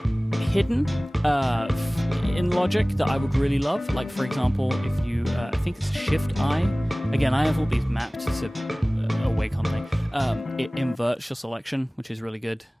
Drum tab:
HH |--x---x---x---x-|--x---x---x---x-|--x---x---x---x-|--x---x---x---x-|
SD |--r-----r---r--r|--r---r-r---r--r|--r-----r---r--r|--r---r-r---r--r|
BD |o--oo---o---o---|o---o---o---o---|o---o---o---o---|o---o---o---o---|

HH |--x---x---x-----|
SD |--r---r-r-------|
BD |o--oo---o-------|